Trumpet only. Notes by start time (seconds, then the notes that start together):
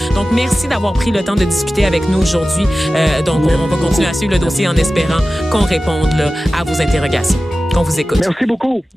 Already playing: B4
1.38 G#4
1.80 A#4
2.22 D#5
2.64 C#5
3.28 B4
4.77 C#5
5.19 D#5
5.61 F#5
6.03 F#5
6.66 F5
7.19 C#5
7.30 B4
8.14 G#4